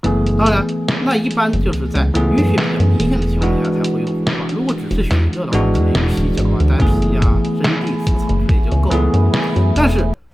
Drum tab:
HH |xxxxxxxxxxxxxxxx|xxxxxxxxxxxxxxxx|xxxxxxxxxxxxxxxx|
SD |----o-------o---|----o---o---o---|----o-------o---|
BD |----------------|----------------|o-o---o-o-------|